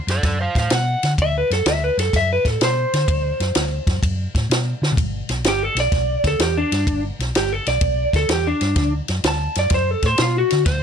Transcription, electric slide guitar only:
0.10 A4 D5
0.24 A4 D5
0.41 C5 F5
0.59 C5 F5
0.75 F#5
10.66 C5

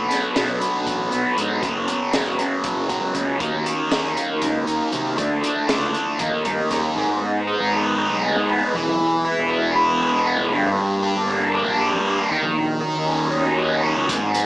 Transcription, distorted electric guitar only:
Already playing: B2 F#3
0.09 F#3 B3
0.35 B2 F#3 B3
0.60 F#3 B3
1.11 F#3 B3
1.36 B2 F#3 B3
1.61 F#2 C#3 F#3
1.87 C#3 F#3
2.12 F#2 C#3 F#3
2.38 C#3 F#3
2.89 C#3 F#3
3.14 F#2 C#3 F#3
3.39 D#3 A#3 D#4
3.64 A#3 D#4
3.89 D#3 A#3 D#4
4.14 A#3 D#4
4.66 A#3 D#4
4.91 D#3 A#3 D#4
5.16 D3 A3 D4
5.42 A3 D4
5.68 D3 A3 D4
5.93 A3 D4
6.19 D#3 A#3 D#4
6.44 A#3 D#4
6.70 D#3 A#3 D#4
6.96 G#2
7.47 D#4
7.72 B3
7.98 D#4
8.23 G#3
8.48 B3
8.74 E3
9.25 E4
9.50 B3
9.76 E4
10.01 G#3
10.27 B3
10.52 G2
11.03 D4
11.28 A#3
11.54 D4
11.79 G3
12.05 A#3
12.30 D#3
12.81 D#4
13.07 C#4
13.32 D#4
13.58 F#3
13.83 C#4
14.09 G#2

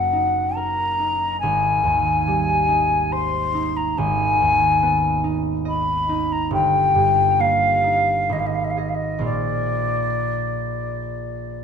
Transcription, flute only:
Already playing: F#5
0.55 A#5
1.40 G#5
3.12 C6
3.76 A#5
3.98 G#5
5.68 B5
6.32 A#5
6.53 G5
7.40 F5
8.32 D#5
8.39 F5
8.46 D#5
8.55 F5
8.64 D#5
8.70 F5
8.79 D#5
8.89 F5
8.95 D#5
9.25 D5

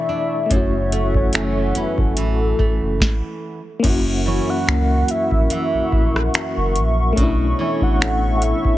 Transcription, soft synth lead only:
Already playing: E5
0.52 C#5
1.16 C#5
1.77 B4
1.99 A4
4.27 C#5
4.50 F#5
5.11 E5
5.52 E5
7.60 C#5
7.83 F#5
8.37 F#5
8.43 E5

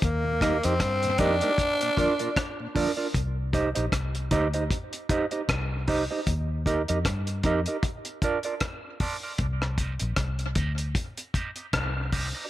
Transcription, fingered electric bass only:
0.03 D#2
0.65 F2
0.81 G2
1.19 F2
3.15 C2
3.77 A#1
3.93 C2
4.32 D2
5.49 C2
6.27 D#2
6.90 F2
7.06 G2
7.44 F2
9.40 C2
10.02 A#1
10.17 C2
10.56 D2
11.74 C2

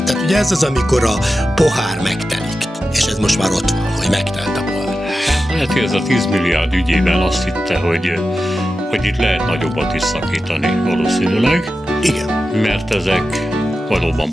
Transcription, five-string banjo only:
Already playing: E4 G4
0.15 B4
0.35 B3
0.76 B4
0.98 B3
1.17 G4
1.38 E4
1.59 C#4
1.80 A4
2.00 C#4
2.21 E4
2.40 B3
2.49 C#4
2.62 A4
2.82 C#4
3.03 A4
3.23 C#4
3.44 B4
3.64 A4
3.85 C#4
4.05 B3
4.26 G4
4.46 B4
4.67 B3
4.88 G4
5.09 G4
5.28 B3
5.50 G4
5.70 B4
5.91 B3
6.11 G4
6.32 G4
6.52 F#4
6.73 B3
6.93 F#4
7.14 F#4
7.35 F#4
7.55 B4
7.75 B3
7.96 F#4
8.17 B3
8.37 F#4
8.57 B3
8.79 F#4
8.99 F#4
9.20 F#4
9.40 B4
9.61 A4
9.81 F#4
10.02 B4
10.16 C#5
10.22 A#4
10.44 F#4
10.64 F#4
10.85 F#4
11.05 F#4
11.26 A#4
11.46 B4
11.67 A4
11.88 D4
12.09 A4
12.29 F#4
12.50 F#4
12.70 D4
13.11 F#4
13.32 B4
13.52 F#4
13.73 F#4
13.93 B3
14.14 F#4

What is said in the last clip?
Tehát ugye ez az, amikor a pohár megtelik, és ez most már ott van, hogy megtelt a pohár. Hát lehet, hogy ez a 10 milliárd ügyében azt hitte, hogy, hogy itt lehet nagyobbat is szakítani valószínűleg. Igen. Mert ezek valóban